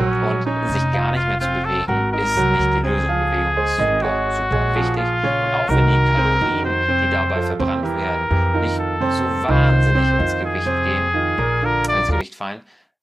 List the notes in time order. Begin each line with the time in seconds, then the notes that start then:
0.00 A#1 F#3 C#4 F#4
0.45 C#4 D#4 C#5
0.69 F1
0.93 F4 F5
1.16 F4
1.40 C4 F4 C5
1.65 A4
1.88 G#1 F#4 A#4 F#5
2.12 D#4 A#4 D#5
2.36 C2 F#3 F#4
2.59 C#2
2.84 C4 G#4 C5
3.09 F3 F4 F5
3.56 G#3 G#4 C5
3.78 G#1 D#3 D#4 D#5
4.02 G#3 F#4 G#4 C#5
4.51 A#1 G#3 G#4 C#5
4.75 F3 F4 G#4
4.97 F4
5.23 C#3 C#4 C#5
5.69 C2 D#3 D#4 F#4 A#4
6.17 C3 C4 C5
6.41 F2 D#3 D#4 F#4
6.65 C5
6.88 C3 C4 C5
7.35 F3 F4 A4
7.59 E2 C3 C4 C5
7.83 E3 E4 G4 A#4
8.30 F2 E3 E4 G4
8.54 D#3 D#4 F4
8.79 A4
9.00 C3 C4 C5
9.48 C2 D#3 D#4 F4 C5
9.95 C3 C4 C5
10.18 F2 D#3 D#4 F4
10.45 G#4
10.66 C3 C4 C5
11.14 D#3 D#4 F4
11.38 A#1 A#2 A#3 A#4
11.62 D3 D4 F4 A#4
11.88 D5
12.08 D#2 D3 D4 F4
12.12 A#4